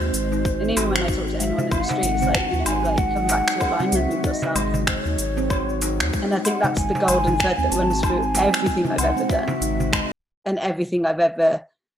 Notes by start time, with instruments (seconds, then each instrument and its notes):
Already playing: ambient pad G#3 C4 F#4, singing bowl F#4, bansuri C5
0.00 analog synth bass D#2, shaker
0.13 analog synth bass G#1, open hi-hat, shaker
0.32 handpan D#4, darbuka ka, darbuka tek, shaker
0.45 kick, shaker
0.64 handpan C4, shaker
0.77 analog synth bass G#1, handpan F#4, open hi-hat, darbuka tek, low woodblock, shaker
0.96 finger snap, shaker
1.08 handpan D#4, kick, shaker
1.28 shaker
1.40 handpan G#3, bansuri E5, open hi-hat, shaker
1.58 darbuka ka, darbuka dum, shaker
1.71 analog synth bass G#1, ambient pad F#3 G#4, bansuri F#5, kick, low woodblock, shaker
1.89 handpan D#4, darbuka tek, darbuka dum, shaker
2.03 analog synth bass G#1, open hi-hat, shaker
2.22 handpan C4, darbuka dum, shaker
2.35 handpan F#4, finger snap, kick, shaker
2.53 analog synth bass D#2, shaker
2.66 analog synth bass G#1, handpan D#4, bansuri G#5, open hi-hat, low woodblock, shaker
2.85 darbuka tek, shaker
2.98 handpan G#3, bansuri F#5, kick, shaker
3.16 shaker
3.29 open hi-hat, darbuka ka, darbuka tek, shaker
3.48 handpan D#4, finger snap, darbuka ka, shaker
3.60 kick, low woodblock, shaker
3.79 handpan C4, darbuka dum, shaker
3.92 analog synth bass C2, handpan F#4, bansuri E5 F#5, open hi-hat, shaker
4.11 shaker
4.24 handpan D#4, bansuri D#5, kick, shaker
4.42 darbuka tek, darbuka dum, shaker
4.55 analog synth bass G#1, handpan G#3, open hi-hat, low woodblock, shaker
4.74 darbuka dum, shaker
4.87 bansuri C5, finger snap, kick, shaker
5.00 bansuri C#5
5.06 analog synth bass D#2, handpan D#4, shaker
5.18 analog synth bass G#1, open hi-hat, shaker
5.37 handpan C4, darbuka ka, darbuka tek, shaker
5.50 handpan F#4, kick, low woodblock, shaker
5.69 shaker
5.82 handpan D#4, open hi-hat, darbuka tek, shaker
6.00 analog synth bass D#2, finger snap, shaker
6.13 handpan G#3, kick, shaker
6.32 shaker
6.45 bansuri F#5, open hi-hat, low woodblock, shaker
6.64 handpan D#4, darbuka ka, darbuka dum, shaker
6.77 analog synth bass G#1, handpan G#3, ambient pad G#3 C4 F#4, bansuri G#5, kick, shaker
6.95 darbuka tek, darbuka dum, shaker
7.08 analog synth bass G#1, open hi-hat, low woodblock, shaker
7.27 handpan D#4, darbuka dum, shaker
7.40 finger snap, kick, shaker
7.58 analog synth bass D#2, handpan C4, shaker
7.71 analog synth bass G#1, handpan F#4, bansuri A5, open hi-hat, shaker
7.90 darbuka tek, shaker
8.03 handpan D#4, bansuri A5, kick, low woodblock, shaker
8.08 bansuri G#5
8.23 shaker
8.35 handpan G#3, open hi-hat, darbuka ka, darbuka tek, shaker
8.53 finger snap, darbuka ka, shaker
8.66 kick, shaker
8.85 handpan D#4, darbuka dum, shaker
8.98 analog synth bass C2, bansuri F#5, open hi-hat, low woodblock, shaker
9.17 handpan C4, shaker
9.29 handpan F#4, bansuri E5, kick, shaker
9.48 darbuka tek, darbuka dum, shaker
9.61 analog synth bass G#1, handpan D#4, open hi-hat, shaker
9.80 darbuka dum, shaker
9.93 handpan G#3, bansuri D#5, finger snap, kick, low woodblock, shaker